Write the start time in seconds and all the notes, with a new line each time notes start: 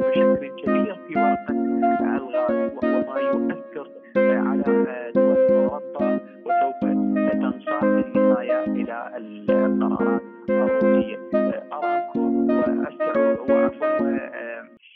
0.00 C5
0.15 G#3 C4 F4 C5
0.66 G#3 C4 F4 D#5
1.15 G#3 C4 F4 F5
1.48 A#3 C#4 F4
1.82 F5
1.99 A#3 C#4 F4
2.33 D#5
2.48 A#3 C#4 F4 C#5
2.82 A#3 C#4 F4 D#5
3.16 C#5
3.33 A#3 C#4 F4
4.15 G#3 C4 F4 C5
4.66 G#3 C4 F4 A#4
5.15 G#3 C4 F4 C5
5.33 C5
5.48 G#3 C4 F4 C5
5.99 G#3 C4 F4 D#5
6.49 F5
6.82 G#3 C4 D#4
7.15 D#5
7.32 G#3 C4 D#4
7.66 D#5
7.81 G#3 C4 D#4 C5
8.15 G#3 C4 D#4 C5
8.49 D#5
8.66 G#3 C4 D#4
9.48 G#3 C4 F4 C5
9.99 G#3 C4 F4 A#4
10.48 G#3 C4 F4 C5
10.66 C5
10.81 G#3 C4 F4 C5
11.32 G#3 C4 F4 D#5
11.82 F5
12.15 A#3 C#4 F4
12.49 D#5
12.66 A#3 C#4 F4
13.00 D#5
13.15 A#3 C#4 F4 C#5
13.48 A#3 C#4 F4 C#5
13.82 D#5
13.99 A#3 C#4 F4